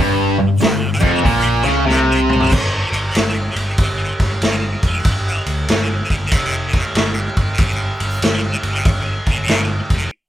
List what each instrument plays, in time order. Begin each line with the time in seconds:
Already playing: picked electric bass G1, overdriven electric guitar G2
0.40 picked electric bass G1, overdriven electric guitar G2
0.61 picked electric bass G1, overdriven electric guitar G2, snare, open hi-hat
1.01 picked electric bass F1, overdriven electric guitar F2, kick
1.23 picked electric bass A#1, overdriven electric guitar A#2, kick, open hi-hat
1.65 picked electric bass C#2, overdriven electric guitar C#3, snare
1.86 picked electric bass C2, overdriven electric guitar C3, snare
2.30 mid tom
2.40 floor tom
2.52 picked electric bass G1, kick, crash
2.92 picked electric bass G1, ride
3.15 picked electric bass G1, snare, ride
3.56 picked electric bass G1, ride
3.78 picked electric bass G1, kick, ride
4.20 picked electric bass G1, kick, snare, ride
4.42 picked electric bass G1, snare, ride
4.83 picked electric bass F1, kick, ride
5.05 picked electric bass G1, kick, ride
5.46 picked electric bass D2, ride
5.68 picked electric bass G1, snare, ride
6.10 picked electric bass G1, kick, ride
6.32 picked electric bass F1, kick, ride
6.73 kick, snare, ride
6.95 picked electric bass G1, snare, ride
7.37 picked electric bass G1, kick, ride
7.58 picked electric bass G1, kick, ride
8.00 picked electric bass G1, ride
8.22 picked electric bass G1, snare, ride
8.63 picked electric bass G1, ride
8.85 picked electric bass G1, kick, ride
9.26 picked electric bass G1, kick, ride
9.47 picked electric bass G1, snare, ride
9.90 picked electric bass F1, kick, ride